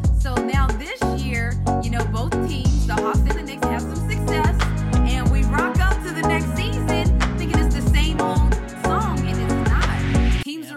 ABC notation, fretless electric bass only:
X:1
M:4/4
L:1/16
Q:1/4=92
K:G#m
V:1 name="Fretless electric bass" clef=bass
F,,,2 z F,,, z2 C,,2 F,,,3 G,,,3 F,,,2 | G,,,2 z B,,, z2 D,,2 G,,,3 G,,,3 B,,,2 | G,,,2 z G,,, z2 D,,2 G,,,3 B,,,3 A,,,2 | F,,,2 z A,,, z2 C,,2 F,,,3 F,,,3 A,,,2 |]